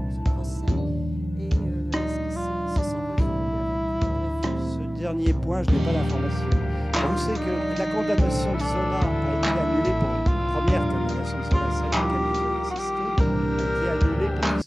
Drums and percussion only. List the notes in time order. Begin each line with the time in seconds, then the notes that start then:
0.26 kick, closed hi-hat
0.68 kick, closed hi-hat
1.51 kick, closed hi-hat
1.92 cross-stick, closed hi-hat
2.76 kick, closed hi-hat
3.18 kick, closed hi-hat
4.01 kick, closed hi-hat
4.43 cross-stick, closed hi-hat
5.26 kick, closed hi-hat
5.68 kick, crash
6.09 closed hi-hat
6.52 kick, closed hi-hat
6.93 clap, closed hi-hat
7.35 closed hi-hat
7.76 closed hi-hat
8.18 kick, closed hi-hat
8.59 closed hi-hat
9.01 kick, closed hi-hat
9.43 clap, closed hi-hat
9.85 closed hi-hat
10.26 kick, closed hi-hat
10.68 kick, closed hi-hat
11.09 closed hi-hat
11.51 kick, closed hi-hat
11.92 clap, closed hi-hat
12.34 closed hi-hat
12.76 closed hi-hat
13.18 kick, closed hi-hat
13.59 closed hi-hat
14.01 kick, closed hi-hat
14.43 clap, closed hi-hat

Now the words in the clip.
ce procès? Et euh, est-ce qu'ils se sont revus avec euh, Dreyfus? Ce dernier point, je n'ai pas d'informations. Alors vous savez que la condamnation de Zola a été annulée pour la première condamnation de Zola, celle à laquelle vous avez assisté, a été annulée pour vice